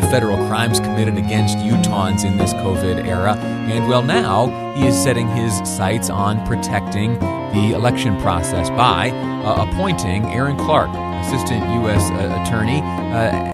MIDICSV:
0, 0, Header, 1, 7, 480
1, 0, Start_track
1, 0, Tempo, 681818
1, 19, Time_signature, 7, 3, 24, 8
1, 9517, End_track
2, 0, Start_track
2, 0, Title_t, "Celesta"
2, 0, Program_c, 0, 8
2, 0, Note_on_c, 0, 80, 49
2, 231, Note_off_c, 0, 80, 0
2, 234, Note_on_c, 0, 75, 72
2, 1597, Note_off_c, 0, 75, 0
2, 3623, Note_on_c, 0, 80, 44
2, 3791, Note_on_c, 0, 84, 43
2, 4983, Note_off_c, 0, 80, 0
2, 5127, Note_off_c, 0, 84, 0
2, 7457, Note_on_c, 0, 84, 65
2, 8812, Note_off_c, 0, 84, 0
2, 8899, Note_on_c, 0, 82, 51
2, 9149, Note_on_c, 0, 80, 56
2, 9517, Note_off_c, 0, 80, 0
2, 9517, Note_off_c, 0, 82, 0
2, 9517, End_track
3, 0, Start_track
3, 0, Title_t, "Glass harmonica"
3, 0, Program_c, 1, 92
3, 18, Note_on_c, 1, 56, 61
3, 20, Note_on_c, 1, 63, 53
3, 20, Note_on_c, 1, 72, 65
3, 1673, Note_off_c, 1, 56, 0
3, 1674, Note_off_c, 1, 63, 0
3, 1675, Note_off_c, 1, 72, 0
3, 1704, Note_on_c, 1, 73, 69
3, 1704, Note_on_c, 1, 77, 48
3, 1707, Note_on_c, 1, 58, 59
3, 3374, Note_off_c, 1, 77, 0
3, 3376, Note_off_c, 1, 73, 0
3, 3378, Note_off_c, 1, 58, 0
3, 3382, Note_on_c, 1, 82, 58
3, 3383, Note_on_c, 1, 77, 52
3, 3386, Note_on_c, 1, 70, 46
3, 5050, Note_off_c, 1, 82, 0
3, 5051, Note_off_c, 1, 77, 0
3, 5052, Note_off_c, 1, 70, 0
3, 5072, Note_on_c, 1, 72, 50
3, 5079, Note_on_c, 1, 64, 55
3, 5081, Note_on_c, 1, 82, 56
3, 6716, Note_off_c, 1, 72, 0
3, 6719, Note_off_c, 1, 64, 0
3, 6721, Note_off_c, 1, 82, 0
3, 6731, Note_on_c, 1, 75, 50
3, 6733, Note_on_c, 1, 80, 64
3, 6734, Note_on_c, 1, 65, 59
3, 9517, Note_off_c, 1, 65, 0
3, 9517, Note_off_c, 1, 75, 0
3, 9517, Note_off_c, 1, 80, 0
3, 9517, End_track
4, 0, Start_track
4, 0, Title_t, "Nylon-string guitar"
4, 0, Program_c, 2, 24
4, 16, Note_on_c, 2, 68, 81
4, 176, Note_off_c, 2, 68, 0
4, 258, Note_on_c, 2, 66, 66
4, 416, Note_off_c, 2, 66, 0
4, 498, Note_on_c, 2, 66, 75
4, 656, Note_off_c, 2, 66, 0
4, 734, Note_on_c, 2, 68, 60
4, 894, Note_off_c, 2, 68, 0
4, 975, Note_on_c, 2, 68, 71
4, 1134, Note_off_c, 2, 68, 0
4, 1212, Note_on_c, 2, 53, 72
4, 1371, Note_off_c, 2, 53, 0
4, 1454, Note_on_c, 2, 63, 72
4, 1613, Note_off_c, 2, 63, 0
4, 1693, Note_on_c, 2, 65, 80
4, 1851, Note_off_c, 2, 65, 0
4, 1936, Note_on_c, 2, 61, 64
4, 2094, Note_off_c, 2, 61, 0
4, 2162, Note_on_c, 2, 58, 75
4, 2325, Note_off_c, 2, 58, 0
4, 2405, Note_on_c, 2, 61, 61
4, 2568, Note_off_c, 2, 61, 0
4, 2651, Note_on_c, 2, 70, 78
4, 2814, Note_off_c, 2, 70, 0
4, 2903, Note_on_c, 2, 66, 65
4, 3064, Note_off_c, 2, 66, 0
4, 3143, Note_on_c, 2, 65, 65
4, 3306, Note_off_c, 2, 65, 0
4, 3395, Note_on_c, 2, 61, 71
4, 3553, Note_off_c, 2, 61, 0
4, 3642, Note_on_c, 2, 63, 66
4, 3798, Note_off_c, 2, 63, 0
4, 3881, Note_on_c, 2, 63, 62
4, 4038, Note_off_c, 2, 63, 0
4, 4121, Note_on_c, 2, 61, 58
4, 4277, Note_off_c, 2, 61, 0
4, 4355, Note_on_c, 2, 65, 71
4, 4513, Note_off_c, 2, 65, 0
4, 4596, Note_on_c, 2, 63, 65
4, 4753, Note_off_c, 2, 63, 0
4, 4835, Note_on_c, 2, 65, 68
4, 4993, Note_off_c, 2, 65, 0
4, 5081, Note_on_c, 2, 64, 80
4, 5237, Note_off_c, 2, 64, 0
4, 5326, Note_on_c, 2, 67, 72
4, 5478, Note_off_c, 2, 67, 0
4, 5557, Note_on_c, 2, 60, 66
4, 5710, Note_off_c, 2, 60, 0
4, 5794, Note_on_c, 2, 62, 65
4, 5947, Note_off_c, 2, 62, 0
4, 6027, Note_on_c, 2, 64, 73
4, 6181, Note_off_c, 2, 64, 0
4, 6260, Note_on_c, 2, 67, 70
4, 6416, Note_off_c, 2, 67, 0
4, 6500, Note_on_c, 2, 60, 74
4, 6656, Note_off_c, 2, 60, 0
4, 6733, Note_on_c, 2, 63, 72
4, 6891, Note_off_c, 2, 63, 0
4, 6974, Note_on_c, 2, 65, 63
4, 7132, Note_off_c, 2, 65, 0
4, 7205, Note_on_c, 2, 65, 71
4, 7366, Note_off_c, 2, 65, 0
4, 7452, Note_on_c, 2, 63, 68
4, 7611, Note_off_c, 2, 63, 0
4, 7698, Note_on_c, 2, 65, 83
4, 7856, Note_off_c, 2, 65, 0
4, 7942, Note_on_c, 2, 63, 67
4, 8098, Note_off_c, 2, 63, 0
4, 8174, Note_on_c, 2, 65, 69
4, 8332, Note_off_c, 2, 65, 0
4, 8425, Note_on_c, 2, 63, 72
4, 8580, Note_off_c, 2, 63, 0
4, 8661, Note_on_c, 2, 65, 69
4, 8818, Note_off_c, 2, 65, 0
4, 8898, Note_on_c, 2, 60, 70
4, 9056, Note_off_c, 2, 60, 0
4, 9139, Note_on_c, 2, 63, 62
4, 9298, Note_off_c, 2, 63, 0
4, 9382, Note_on_c, 2, 65, 73
4, 9517, Note_off_c, 2, 65, 0
4, 9517, End_track
5, 0, Start_track
5, 0, Title_t, "Violin"
5, 0, Program_c, 3, 40
5, 22, Note_on_c, 3, 80, 90
5, 353, Note_off_c, 3, 80, 0
5, 379, Note_on_c, 3, 80, 73
5, 600, Note_off_c, 3, 80, 0
5, 621, Note_on_c, 3, 80, 82
5, 727, Note_off_c, 3, 80, 0
5, 865, Note_on_c, 3, 78, 81
5, 1194, Note_off_c, 3, 78, 0
5, 1217, Note_on_c, 3, 78, 80
5, 1457, Note_on_c, 3, 77, 77
5, 1468, Note_off_c, 3, 78, 0
5, 1702, Note_on_c, 3, 75, 80
5, 1713, Note_off_c, 3, 77, 0
5, 1934, Note_on_c, 3, 73, 72
5, 1945, Note_off_c, 3, 75, 0
5, 2166, Note_off_c, 3, 73, 0
5, 2170, Note_on_c, 3, 73, 66
5, 3114, Note_off_c, 3, 73, 0
5, 3136, Note_on_c, 3, 65, 84
5, 3737, Note_on_c, 3, 61, 69
5, 3748, Note_off_c, 3, 65, 0
5, 3864, Note_off_c, 3, 61, 0
5, 3870, Note_on_c, 3, 65, 74
5, 3982, Note_off_c, 3, 65, 0
5, 3994, Note_on_c, 3, 63, 69
5, 4119, Note_on_c, 3, 61, 76
5, 4129, Note_off_c, 3, 63, 0
5, 4240, Note_on_c, 3, 60, 68
5, 4251, Note_off_c, 3, 61, 0
5, 4350, Note_on_c, 3, 58, 62
5, 4361, Note_off_c, 3, 60, 0
5, 4482, Note_on_c, 3, 56, 71
5, 4492, Note_off_c, 3, 58, 0
5, 4594, Note_off_c, 3, 56, 0
5, 4598, Note_on_c, 3, 58, 76
5, 4706, Note_on_c, 3, 60, 70
5, 4717, Note_off_c, 3, 58, 0
5, 4828, Note_on_c, 3, 61, 75
5, 4839, Note_off_c, 3, 60, 0
5, 4949, Note_off_c, 3, 61, 0
5, 4960, Note_on_c, 3, 58, 71
5, 5067, Note_off_c, 3, 58, 0
5, 5078, Note_on_c, 3, 60, 68
5, 5197, Note_on_c, 3, 62, 74
5, 5208, Note_off_c, 3, 60, 0
5, 5307, Note_on_c, 3, 60, 78
5, 5318, Note_off_c, 3, 62, 0
5, 5419, Note_off_c, 3, 60, 0
5, 5423, Note_on_c, 3, 57, 69
5, 5542, Note_on_c, 3, 58, 71
5, 5553, Note_off_c, 3, 57, 0
5, 5653, Note_off_c, 3, 58, 0
5, 5657, Note_on_c, 3, 60, 76
5, 5785, Note_on_c, 3, 62, 84
5, 5796, Note_off_c, 3, 60, 0
5, 5898, Note_off_c, 3, 62, 0
5, 5902, Note_on_c, 3, 64, 86
5, 6028, Note_on_c, 3, 60, 75
5, 6039, Note_off_c, 3, 64, 0
5, 6148, Note_on_c, 3, 62, 85
5, 6159, Note_off_c, 3, 60, 0
5, 6264, Note_on_c, 3, 64, 80
5, 6275, Note_off_c, 3, 62, 0
5, 6371, Note_on_c, 3, 62, 87
5, 6381, Note_off_c, 3, 64, 0
5, 6494, Note_on_c, 3, 60, 87
5, 6505, Note_off_c, 3, 62, 0
5, 6622, Note_on_c, 3, 62, 82
5, 6633, Note_off_c, 3, 60, 0
5, 6736, Note_on_c, 3, 63, 80
5, 6746, Note_off_c, 3, 62, 0
5, 6852, Note_off_c, 3, 63, 0
5, 6857, Note_on_c, 3, 61, 84
5, 6987, Note_on_c, 3, 60, 78
5, 6998, Note_off_c, 3, 61, 0
5, 7109, Note_on_c, 3, 58, 75
5, 7120, Note_off_c, 3, 60, 0
5, 7219, Note_off_c, 3, 58, 0
5, 7231, Note_on_c, 3, 60, 84
5, 7715, Note_on_c, 3, 65, 86
5, 7725, Note_off_c, 3, 60, 0
5, 7830, Note_on_c, 3, 63, 96
5, 7840, Note_off_c, 3, 65, 0
5, 7950, Note_on_c, 3, 65, 89
5, 7961, Note_off_c, 3, 63, 0
5, 8065, Note_on_c, 3, 66, 90
5, 8076, Note_off_c, 3, 65, 0
5, 8189, Note_on_c, 3, 65, 87
5, 8200, Note_off_c, 3, 66, 0
5, 8300, Note_off_c, 3, 65, 0
5, 8316, Note_on_c, 3, 63, 84
5, 8425, Note_on_c, 3, 65, 82
5, 8435, Note_off_c, 3, 63, 0
5, 8552, Note_on_c, 3, 66, 82
5, 8563, Note_off_c, 3, 65, 0
5, 8659, Note_on_c, 3, 65, 91
5, 8670, Note_off_c, 3, 66, 0
5, 8786, Note_on_c, 3, 63, 81
5, 8797, Note_off_c, 3, 65, 0
5, 8899, Note_off_c, 3, 63, 0
5, 8912, Note_on_c, 3, 66, 86
5, 9015, Note_off_c, 3, 66, 0
5, 9034, Note_on_c, 3, 65, 73
5, 9162, Note_on_c, 3, 63, 80
5, 9173, Note_off_c, 3, 65, 0
5, 9290, Note_on_c, 3, 61, 75
5, 9300, Note_off_c, 3, 63, 0
5, 9411, Note_on_c, 3, 60, 74
5, 9422, Note_off_c, 3, 61, 0
5, 9514, Note_off_c, 3, 60, 0
5, 9517, End_track
6, 0, Start_track
6, 0, Title_t, "Cello"
6, 0, Program_c, 4, 42
6, 13, Note_on_c, 4, 44, 82
6, 1685, Note_on_c, 4, 46, 78
6, 1695, Note_off_c, 4, 44, 0
6, 3356, Note_off_c, 4, 46, 0
6, 3386, Note_on_c, 4, 42, 64
6, 5073, Note_on_c, 4, 48, 76
6, 5084, Note_off_c, 4, 42, 0
6, 6735, Note_on_c, 4, 41, 76
6, 6745, Note_off_c, 4, 48, 0
6, 9517, Note_off_c, 4, 41, 0
6, 9517, End_track
7, 0, Start_track
7, 0, Title_t, "Frame drum"
7, 15, Note_on_c, 9, 64, 63
7, 85, Note_off_c, 9, 64, 0
7, 1213, Note_on_c, 9, 64, 50
7, 1283, Note_off_c, 9, 64, 0
7, 1455, Note_on_c, 9, 64, 19
7, 1525, Note_off_c, 9, 64, 0
7, 1687, Note_on_c, 9, 64, 67
7, 1757, Note_off_c, 9, 64, 0
7, 2163, Note_on_c, 9, 64, 21
7, 2233, Note_off_c, 9, 64, 0
7, 2408, Note_on_c, 9, 64, 48
7, 2478, Note_off_c, 9, 64, 0
7, 2651, Note_on_c, 9, 64, 18
7, 2722, Note_off_c, 9, 64, 0
7, 2896, Note_on_c, 9, 64, 37
7, 2966, Note_off_c, 9, 64, 0
7, 3391, Note_on_c, 9, 64, 64
7, 3461, Note_off_c, 9, 64, 0
7, 3870, Note_on_c, 9, 64, 20
7, 3941, Note_off_c, 9, 64, 0
7, 4113, Note_on_c, 9, 64, 41
7, 4183, Note_off_c, 9, 64, 0
7, 4599, Note_on_c, 9, 64, 38
7, 4669, Note_off_c, 9, 64, 0
7, 5074, Note_on_c, 9, 64, 43
7, 5144, Note_off_c, 9, 64, 0
7, 5553, Note_on_c, 9, 64, 16
7, 5623, Note_off_c, 9, 64, 0
7, 5789, Note_on_c, 9, 64, 40
7, 5859, Note_off_c, 9, 64, 0
7, 6257, Note_on_c, 9, 64, 39
7, 6327, Note_off_c, 9, 64, 0
7, 6732, Note_on_c, 9, 64, 54
7, 6803, Note_off_c, 9, 64, 0
7, 7209, Note_on_c, 9, 64, 19
7, 7280, Note_off_c, 9, 64, 0
7, 7454, Note_on_c, 9, 64, 52
7, 7524, Note_off_c, 9, 64, 0
7, 7936, Note_on_c, 9, 64, 43
7, 8006, Note_off_c, 9, 64, 0
7, 8419, Note_on_c, 9, 64, 70
7, 8489, Note_off_c, 9, 64, 0
7, 9137, Note_on_c, 9, 64, 54
7, 9207, Note_off_c, 9, 64, 0
7, 9517, End_track
0, 0, End_of_file